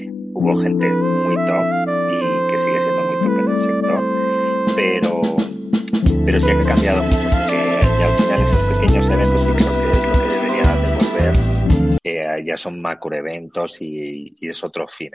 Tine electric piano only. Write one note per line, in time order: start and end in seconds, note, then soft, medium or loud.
0.00 0.37 G3 medium
0.00 0.38 B3 medium
0.00 0.39 D4 medium
0.00 0.40 E4 medium
0.00 0.41 B4 medium
0.40 3.19 F3 medium
0.40 3.20 C4 medium
0.40 3.21 D4 medium
0.45 3.22 E4 medium
0.45 3.23 A4 medium
3.21 6.01 G3 medium
3.21 6.01 A3 medium
3.21 6.02 C4 medium
3.26 6.03 E4 medium
3.26 6.04 A4 medium
6.02 8.82 F3 medium
6.02 8.83 C4 medium
6.02 8.84 D4 medium
6.09 8.85 E4 medium
6.09 8.86 A4 medium
8.85 11.64 G3 medium
8.85 11.65 C4 medium
8.85 11.66 D4 medium
8.90 11.66 E4 medium
8.90 8.97 A4 medium
8.98 11.71 B4 medium
11.65 11.98 F3 medium
11.65 11.98 C4 medium
11.65 11.98 D4 medium
11.71 11.98 E3 medium
11.71 11.98 A4 medium